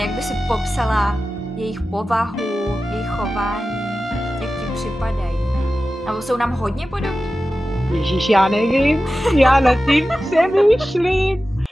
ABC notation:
X:1
M:4/4
L:1/16
Q:"Swing 16ths" 1/4=103
K:F
V:1 name="Soprano saxophone"
_g8 z8 | d3 f3 g2 f6 d2 | c2 c12 z2 | A3 A3 c6 A4 |
B8 z8 |]
V:2 name="Hollow-body jazz guitar"
[_G,C_EFA]6 [G,CEFA]8- [G,CEFA]2 | [B,CDFA]6 [B,CDFA]6 [B,CDFA]4 | [G,CEFA]6 [G,CEFA]8 z2 | [_G,C_EFA]6 [G,CEFA]6 [G,CEFA]4 |
[G,CDFB]6 [G,CDFB]8- [G,CDFB]2 |]
V:3 name="Upright bass" clef=bass
F,,,2 F,,,3 C,,3 z F,,,3 F,,3 F,,, | z2 B,,,3 F,,,3 z B,,,3 B,,,3 F,,,- | F,,,2 F,,,3 C,,3 z F,,,3 F,,,3 F,,,- | F,,,2 F,,,3 C,,3 z F,,,3 F,,,3 C,,- |
C,,2 C,,3 G,,,3 z C,,3 G,,,3 C,, |]